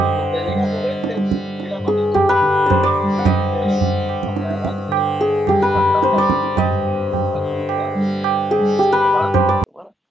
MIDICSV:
0, 0, Header, 1, 4, 480
1, 0, Start_track
1, 0, Tempo, 554017
1, 1374, Time_signature, 3, 2, 24, 8
1, 8351, End_track
2, 0, Start_track
2, 0, Title_t, "Santur"
2, 0, Program_c, 0, 15
2, 0, Note_on_c, 0, 72, 84
2, 0, Note_on_c, 0, 75, 84
2, 0, Note_on_c, 0, 78, 55
2, 1626, Note_on_c, 0, 68, 63
2, 1657, Note_off_c, 0, 72, 0
2, 1720, Note_off_c, 0, 78, 0
2, 1857, Note_on_c, 0, 67, 66
2, 1909, Note_off_c, 0, 68, 0
2, 1984, Note_on_c, 0, 71, 82
2, 1986, Note_off_c, 0, 75, 0
2, 2306, Note_on_c, 0, 74, 60
2, 2339, Note_on_c, 0, 72, 76
2, 2391, Note_off_c, 0, 71, 0
2, 2452, Note_off_c, 0, 74, 0
2, 2455, Note_on_c, 0, 74, 85
2, 2759, Note_on_c, 0, 78, 61
2, 2811, Note_off_c, 0, 67, 0
2, 2823, Note_on_c, 0, 75, 93
2, 2875, Note_off_c, 0, 74, 0
2, 4511, Note_on_c, 0, 68, 68
2, 4624, Note_off_c, 0, 78, 0
2, 4627, Note_off_c, 0, 72, 0
2, 4754, Note_on_c, 0, 67, 65
2, 4806, Note_off_c, 0, 68, 0
2, 4871, Note_on_c, 0, 71, 71
2, 4874, Note_off_c, 0, 75, 0
2, 5228, Note_on_c, 0, 72, 72
2, 5279, Note_off_c, 0, 71, 0
2, 5355, Note_on_c, 0, 74, 83
2, 5701, Note_on_c, 0, 75, 86
2, 5753, Note_off_c, 0, 74, 0
2, 7373, Note_on_c, 0, 68, 66
2, 7425, Note_off_c, 0, 67, 0
2, 7515, Note_off_c, 0, 72, 0
2, 7614, Note_on_c, 0, 67, 64
2, 7666, Note_off_c, 0, 68, 0
2, 7732, Note_on_c, 0, 71, 83
2, 7752, Note_off_c, 0, 75, 0
2, 8091, Note_on_c, 0, 72, 78
2, 8143, Note_off_c, 0, 71, 0
2, 8219, Note_on_c, 0, 74, 80
2, 8351, Note_off_c, 0, 67, 0
2, 8351, Note_off_c, 0, 72, 0
2, 8351, Note_off_c, 0, 74, 0
2, 8351, End_track
3, 0, Start_track
3, 0, Title_t, "Tanpura"
3, 0, Program_c, 1, 104
3, 0, Note_on_c, 1, 43, 58
3, 0, Note_on_c, 1, 50, 52
3, 0, Note_on_c, 1, 55, 51
3, 469, Note_off_c, 1, 55, 0
3, 469, Note_on_c, 1, 55, 50
3, 1004, Note_off_c, 1, 55, 0
3, 1004, Note_on_c, 1, 55, 50
3, 1547, Note_off_c, 1, 43, 0
3, 1550, Note_on_c, 1, 43, 54
3, 2087, Note_off_c, 1, 50, 0
3, 2090, Note_on_c, 1, 50, 53
3, 2619, Note_off_c, 1, 55, 0
3, 2619, Note_on_c, 1, 55, 50
3, 3153, Note_off_c, 1, 55, 0
3, 3153, Note_on_c, 1, 55, 57
3, 3689, Note_off_c, 1, 43, 0
3, 3692, Note_on_c, 1, 43, 59
3, 4224, Note_off_c, 1, 50, 0
3, 4227, Note_on_c, 1, 50, 48
3, 4758, Note_off_c, 1, 55, 0
3, 4758, Note_on_c, 1, 55, 46
3, 5292, Note_off_c, 1, 55, 0
3, 5292, Note_on_c, 1, 55, 49
3, 5805, Note_off_c, 1, 43, 0
3, 5808, Note_on_c, 1, 43, 52
3, 6358, Note_off_c, 1, 50, 0
3, 6361, Note_on_c, 1, 50, 49
3, 6885, Note_off_c, 1, 55, 0
3, 6885, Note_on_c, 1, 55, 51
3, 7440, Note_off_c, 1, 55, 0
3, 7440, Note_on_c, 1, 55, 62
3, 7971, Note_off_c, 1, 43, 0
3, 7974, Note_on_c, 1, 43, 52
3, 8351, Note_off_c, 1, 43, 0
3, 8351, Note_off_c, 1, 50, 0
3, 8351, Note_off_c, 1, 55, 0
3, 8351, End_track
4, 0, Start_track
4, 0, Title_t, "Tabla"
4, 414, Note_on_c, 9, 63, 57
4, 414, Note_on_c, 9, 64, 46
4, 501, Note_off_c, 9, 63, 0
4, 501, Note_off_c, 9, 64, 0
4, 899, Note_on_c, 9, 62, 73
4, 986, Note_off_c, 9, 62, 0
4, 1017, Note_on_c, 9, 62, 55
4, 1104, Note_off_c, 9, 62, 0
4, 1139, Note_on_c, 9, 37, 52
4, 1225, Note_off_c, 9, 37, 0
4, 1265, Note_on_c, 9, 62, 44
4, 1351, Note_off_c, 9, 62, 0
4, 1384, Note_on_c, 9, 62, 72
4, 1471, Note_off_c, 9, 62, 0
4, 1626, Note_on_c, 9, 62, 57
4, 1713, Note_off_c, 9, 62, 0
4, 1865, Note_on_c, 9, 60, 57
4, 1865, Note_on_c, 9, 64, 57
4, 1951, Note_off_c, 9, 60, 0
4, 1951, Note_off_c, 9, 64, 0
4, 2106, Note_on_c, 9, 62, 57
4, 2193, Note_off_c, 9, 62, 0
4, 2344, Note_on_c, 9, 63, 69
4, 2344, Note_on_c, 9, 64, 63
4, 2431, Note_off_c, 9, 63, 0
4, 2431, Note_off_c, 9, 64, 0
4, 2819, Note_on_c, 9, 60, 84
4, 2819, Note_on_c, 9, 64, 82
4, 2906, Note_off_c, 9, 60, 0
4, 2906, Note_off_c, 9, 64, 0
4, 3302, Note_on_c, 9, 63, 60
4, 3302, Note_on_c, 9, 64, 57
4, 3388, Note_off_c, 9, 63, 0
4, 3388, Note_off_c, 9, 64, 0
4, 3544, Note_on_c, 9, 60, 52
4, 3631, Note_off_c, 9, 60, 0
4, 3667, Note_on_c, 9, 37, 54
4, 3753, Note_off_c, 9, 37, 0
4, 3781, Note_on_c, 9, 62, 62
4, 3868, Note_off_c, 9, 62, 0
4, 3904, Note_on_c, 9, 62, 49
4, 3991, Note_off_c, 9, 62, 0
4, 4026, Note_on_c, 9, 37, 59
4, 4113, Note_off_c, 9, 37, 0
4, 4144, Note_on_c, 9, 62, 49
4, 4231, Note_off_c, 9, 62, 0
4, 4261, Note_on_c, 9, 60, 68
4, 4348, Note_off_c, 9, 60, 0
4, 4741, Note_on_c, 9, 60, 62
4, 4741, Note_on_c, 9, 64, 50
4, 4827, Note_off_c, 9, 60, 0
4, 4827, Note_off_c, 9, 64, 0
4, 4984, Note_on_c, 9, 64, 49
4, 5070, Note_off_c, 9, 64, 0
4, 5220, Note_on_c, 9, 62, 73
4, 5307, Note_off_c, 9, 62, 0
4, 5337, Note_on_c, 9, 62, 49
4, 5424, Note_off_c, 9, 62, 0
4, 5455, Note_on_c, 9, 37, 56
4, 5541, Note_off_c, 9, 37, 0
4, 5575, Note_on_c, 9, 62, 47
4, 5662, Note_off_c, 9, 62, 0
4, 5693, Note_on_c, 9, 60, 78
4, 5693, Note_on_c, 9, 64, 78
4, 5780, Note_off_c, 9, 60, 0
4, 5780, Note_off_c, 9, 64, 0
4, 6181, Note_on_c, 9, 63, 67
4, 6181, Note_on_c, 9, 64, 52
4, 6268, Note_off_c, 9, 63, 0
4, 6268, Note_off_c, 9, 64, 0
4, 6662, Note_on_c, 9, 60, 70
4, 6749, Note_off_c, 9, 60, 0
4, 7141, Note_on_c, 9, 60, 66
4, 7228, Note_off_c, 9, 60, 0
4, 7382, Note_on_c, 9, 60, 58
4, 7468, Note_off_c, 9, 60, 0
4, 7617, Note_on_c, 9, 63, 58
4, 7704, Note_off_c, 9, 63, 0
4, 8096, Note_on_c, 9, 60, 69
4, 8096, Note_on_c, 9, 64, 63
4, 8183, Note_off_c, 9, 60, 0
4, 8183, Note_off_c, 9, 64, 0
4, 8351, End_track
0, 0, End_of_file